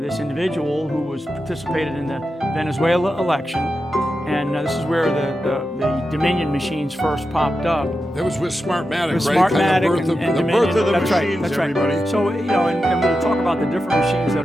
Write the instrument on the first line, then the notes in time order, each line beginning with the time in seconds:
grand piano
0.09 A1 A2 E5
0.48 E3 C4 E4 D5
0.89 E3 C4 E4 C5
1.27 C1 C2 E5
1.66 E3 C4 E4 A5
2.06 E3 C4 E4
2.22 E5
2.40 C1 C2 G5
2.78 E3 C4 G4 F5
3.18 E3 C4 G4 E5
3.54 E1 E2 G5
3.93 G3 C4 G4 C6
4.30 G3 C4 G4
4.47 C5
4.66 E1 E2 E5
5.03 G3 C4 G4 D5
5.43 G3 C4 G4 C5
5.81 D#1 D#2 D#5
6.20 G3 C4 G4 G5
6.62 G3 C4 G4
6.99 D1 D2 F#5
7.38 D3 A3 A4 E5
7.59 D5
7.80 E1 E2 G3 C4 G4 C5
8.22 D1 D2 E5
8.64 G3 B3 G4 D5
9.10 D1 D2 F#3 A3 A4
9.50 G2 D4 G4 B4
9.91 B3 G4
10.26 G3 B3 G4 B4 E5
10.62 F#2 F#4 A4 D5
10.80 F#4 A4 C5
11.01 A3 D4
11.40 A3 D4
11.75 G2 G4 B4 D5
12.13 B3 D4
12.48 G3 B3 D4 B4 D5 G5
12.83 E2 F#5
13.02 G4 B4 E5
13.22 B3 D4
13.57 G3 B3 D4
13.90 B1 B4 D5 G5
14.26 G3 D4